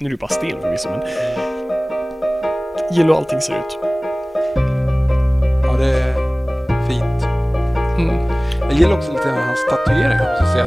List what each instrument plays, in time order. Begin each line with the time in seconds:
0.30 ukulele C4 G4 A#4 D#5
0.63 ukulele C4 G4 D#5
0.83 ukulele C4 G4 A#4 D#5
1.16 ukulele C4 G4 D#5
1.36 ukulele C4 G4 A#4 D#5
1.69 ukulele C4 G4 D#5
1.89 ukulele C4 G4 A#4 D#5
2.22 ukulele C4 G4 D#5
2.43 ukulele F4 G#4 A#4 D#5
2.75 ukulele F4 G#4 D#5
2.96 ukulele F4 G#4 A#4 D#5
3.29 ukulele F4 G#4 D#5
3.50 ukulele F4 G#4 A#4 D#5
3.82 ukulele F4 G#4 D#5
4.02 ukulele F4 G#4 A#4 D#5
4.35 ukulele F4 G#4 D#5
4.56 upright bass C2, ukulele C4 G4 C5 D5
4.88 ukulele C4 G4 D5
5.08 ukulele C4 G4 C5 D5
5.42 ukulele C4 G4 D5
5.63 ukulele C4 G4 C5 D5
5.94 ukulele C4 G4 D5
6.15 ukulele C4 G4 C5 D5
6.48 ukulele C4 G4 D5
6.69 upright bass A#1, ukulele F4 G#4 A#4 D5
7.01 ukulele F4 G#4 D5
7.22 ukulele F4 G#4 A#4 D5
7.54 ukulele F4 G#4 D5
7.75 ukulele F4 G#4 A#4 D5
8.08 ukulele F4 G#4 D5
8.29 ukulele F4 G#4 A#4 D5
8.61 ukulele F4 G#4 D5
8.81 upright bass D#2, ukulele D#4 G4 A#4 C5
9.14 ukulele D#4 A#4 C5, oboe A#4
9.35 ukulele D#4 G4 A#4 C5, oboe C5
9.67 ukulele D#4 A#4 C5, oboe D#5
9.87 upright bass A#1, ukulele D#4 G4 A#4 C5, oboe G5
10.19 ukulele D#4 A#4 C5, oboe F5
10.39 upright bass F2, ukulele D#4 G4 A#4 C5, oboe D#5